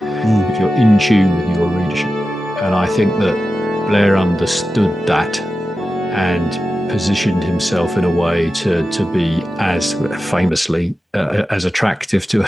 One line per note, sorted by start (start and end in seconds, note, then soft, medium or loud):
0.00 2.71 D2 loud
0.00 5.59 A2 loud
0.00 2.89 D3 medium
0.00 5.59 A3 loud
0.00 5.72 A3 medium
0.00 2.88 D4 medium
0.00 1.88 F#4 loud
0.00 5.72 A4 medium
0.00 2.72 D5 medium
0.00 5.73 A5 medium
1.92 2.22 A4 loud
2.24 2.54 A4 loud
2.56 2.86 D5 loud
2.86 5.72 E1 loud
2.86 5.76 E3 medium
2.86 5.75 B3 medium
2.86 4.27 A4 loud
2.86 5.73 B4 medium
4.31 4.66 B4 loud
4.80 5.72 A4 loud
5.76 8.35 F#1 medium
5.76 8.63 A2 medium
5.76 8.67 C#3 medium
5.76 10.49 A3 medium
5.76 8.68 C#4 medium
5.76 7.18 F#4 loud
5.76 10.49 A4 medium
5.76 8.67 C#5 medium
5.76 10.49 A5 medium
7.22 7.67 A4 loud
7.70 8.39 F#4 loud
8.43 8.54 C#4 medium
8.67 10.49 G1 medium
8.67 10.49 B2 medium
8.67 10.49 D3 medium
8.67 10.49 D4 medium
8.67 9.13 E4 loud
8.67 10.49 B4 medium
9.17 9.64 D4 medium
9.65 10.11 D4 loud
10.14 10.49 B3 medium